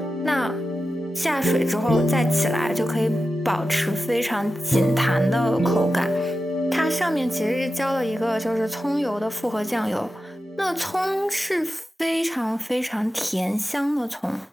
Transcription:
Already playing: fm electric piano F3 C4 G4 A4 D5, analog synth pad F3 C4 D4 G4 A4
1.43 fm electric piano F3 C4 G4 A4
1.48 fm electric piano C5
1.88 fm electric piano D#3 A#3
1.92 fm electric piano F4 G4
1.97 fm electric piano D5
4.71 fm electric piano C3 C4 E4 A#4
4.76 fm electric piano C#5
4.82 fm electric piano D5
5.59 fm electric piano F3
5.63 fm electric piano C4
5.67 fm electric piano G4
5.72 fm electric piano A4
5.76 fm electric piano D5

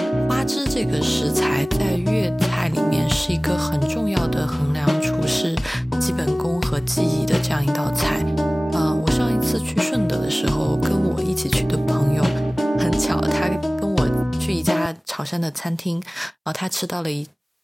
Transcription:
Already playing: tonewheel organ A3 C#4 D#4 F#4, grand piano D#4
0.13 picked electric bass B1
0.31 closed hi-hat
0.66 tonewheel organ A3 C#4 D#4 F#4, kick, closed hi-hat
0.83 picked electric bass B1
1.01 picked electric bass D#2, grand piano B3, closed hi-hat
1.36 grand piano F#4, closed hi-hat
1.71 picked electric bass B1, tonewheel organ A3 D4 D#4 G4, kick, closed hi-hat
2.06 picked electric bass B1, grand piano D#4, closed hi-hat
2.23 picked electric bass B1
2.40 picked electric bass B1, snare, closed hi-hat
2.76 tonewheel organ A3 D4 D#4 G4, grand piano D4, closed hi-hat
2.92 picked electric bass B1
3.11 kick, closed hi-hat
3.28 picked electric bass D#2
3.46 grand piano D4, closed hi-hat
3.81 grand piano D#4, closed hi-hat
4.16 picked electric bass B1, tonewheel organ A3 C#4 D#4 F#4, grand piano B3, kick, closed hi-hat
4.51 picked electric bass D#2, snare, closed hi-hat
4.87 grand piano D#4, snare, closed hi-hat
5.04 picked electric bass B1
5.21 tonewheel organ A3 C#4 D#4 F#4, closed hi-hat
5.57 kick, closed hi-hat
5.74 picked electric bass B1
5.91 picked electric bass D#2, grand piano B3, closed hi-hat
6.27 grand piano F#4, closed hi-hat
6.62 picked electric bass B1, kick, closed hi-hat
6.97 picked electric bass B1, tonewheel organ A3 D4 D#4 G4, grand piano D#4, closed hi-hat
7.14 picked electric bass B1
7.32 picked electric bass B1, snare, closed hi-hat
7.67 grand piano D4, closed hi-hat
7.85 picked electric bass B1
8.02 tonewheel organ A3 D4 D#4 G4, kick, closed hi-hat
8.19 picked electric bass D#2
8.37 grand piano D4, closed hi-hat
8.72 grand piano D#4, closed hi-hat
9.07 picked electric bass B1, tonewheel organ A3 C#4 D#4 F#4, grand piano B3, kick, closed hi-hat
9.42 picked electric bass D#2, closed hi-hat
9.78 grand piano D#4, snare, closed hi-hat
9.94 picked electric bass B1
10.12 tonewheel organ A3 C#4 D#4 F#4, closed hi-hat
10.48 kick, closed hi-hat
10.65 picked electric bass B1
10.82 picked electric bass D#2, grand piano B3, snare, closed hi-hat
11.18 grand piano F#4, closed hi-hat
11.53 picked electric bass B1, tonewheel organ A3 D4 D#4 G4, kick, closed hi-hat
11.87 picked electric bass B1, grand piano D#4, closed hi-hat
12.05 picked electric bass B1
12.23 picked electric bass B1, snare, closed hi-hat
12.57 tonewheel organ A3 D4 D#4 G4, grand piano D4, snare, closed hi-hat
12.75 picked electric bass B1
12.93 kick, closed hi-hat
13.10 picked electric bass D#2
13.28 grand piano D4, closed hi-hat
13.63 grand piano D#4, closed hi-hat
13.97 picked electric bass B1, tonewheel organ A3 C#4 D#4 F#4, grand piano B3, kick, closed hi-hat
14.32 picked electric bass D#2, closed hi-hat
14.67 grand piano D#4, snare, closed hi-hat

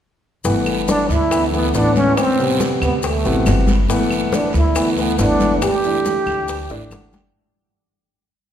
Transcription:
0.44 upright bass G1, grand piano E3 A3 B3, high bongo, high conga, long guiro, maracas
0.66 high bongo, high conga, claves, maracas
0.88 trombone D4, high bongo, high conga, short guiro, maracas
1.09 upright bass D2, trombone E4, short guiro, maracas
1.30 grand piano E3 A3 B3, high bongo, high conga, long guiro, claves, maracas
1.52 grand piano E3 A3 B3, trombone B3, high bongo, high conga, maracas
1.73 upright bass A1, grand piano E3 A3 B3, trombone D4, high bongo, low bongo, high conga, short guiro, maracas
1.95 trombone C#4, high bongo, high conga, short guiro, maracas
2.17 trombone C4, high bongo, high conga, long guiro, claves, maracas
2.39 grand piano C3 G3 B3, high bongo, high conga, maracas
2.60 high bongo, high conga, short guiro, maracas
2.81 upright bass D2, trombone B3, high conga, short guiro, claves, maracas
3.02 high bongo, high conga, long guiro, maracas
3.07 trombone A3
3.24 upright bass A1, grand piano C3 E3 F#3 B3, high bongo, high conga, maracas
3.46 upright bass G1, high bongo, low bongo, high conga, short guiro, claves, maracas
3.67 high bongo, high conga, short guiro, maracas
3.89 grand piano E3 A3 B3, high bongo, high conga, long guiro, maracas
4.11 high bongo, high conga, claves, maracas
4.32 trombone D4, high bongo, high conga, short guiro, maracas
4.53 upright bass D2, trombone E4, short guiro, maracas
4.75 grand piano E3 A3 B3, high bongo, high conga, long guiro, claves, maracas
4.97 grand piano E3 A3 B3, trombone B3, high bongo, high conga, maracas
5.18 upright bass G1, grand piano E3 A3 B3, trombone D4, high bongo, low bongo, high conga, short guiro, maracas
5.40 high bongo, high conga, short guiro, maracas
5.61 trombone G4, high bongo, high conga, long guiro, claves, maracas
5.83 grand piano E3 A3 D4, high bongo, high conga, maracas
6.05 high bongo, high conga, short guiro, maracas
6.26 upright bass D2, high conga, short guiro, claves, maracas
6.48 high bongo, high conga, long guiro, maracas
6.69 upright bass A1, grand piano E3 A3 D4 E5, high bongo, high conga, maracas
6.90 upright bass G1, grand piano F#5, high bongo, high conga, short guiro, claves, maracas
7.13 grand piano G5, low bongo, high conga, short guiro, maracas

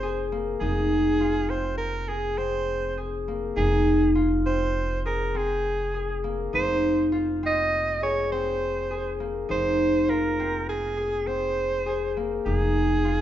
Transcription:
Already playing: upright bass F1, harp A#3 C4 D#4 F4, soprano saxophone C5
0.03 harp G#4
0.32 harp A#3
0.60 upright bass F1, harp D#4, soprano saxophone G#4
1.20 harp F4
1.49 harp C4, soprano saxophone C5
1.78 soprano saxophone A#4
2.08 soprano saxophone G#4, harp G#4
2.38 harp C4, soprano saxophone C5
2.97 harp G#4
3.28 harp A#3
3.56 upright bass F1, harp D#4, soprano saxophone G#4
4.15 harp F4
4.46 harp C4, soprano saxophone C5
5.05 harp G#4, soprano saxophone A#4
5.35 harp C4, soprano saxophone G#4
5.94 harp G#4
6.24 harp A#3
6.53 upright bass F1, harp D#4, soprano saxophone C5
7.12 harp F4
7.43 harp C4, soprano saxophone D#5
8.02 harp G#4, soprano saxophone C#5
8.32 harp C4, soprano saxophone C5
8.91 harp G#4
9.20 harp A#3
9.49 upright bass F1, harp D#4, soprano saxophone C5
10.08 harp F4, soprano saxophone A#4
10.39 harp C4
10.69 soprano saxophone G#4
10.97 harp G#4
11.27 harp C4, soprano saxophone C5
11.86 harp G#4
12.17 harp A#3
12.46 upright bass F1, harp D#4, soprano saxophone G#4
13.05 harp F4

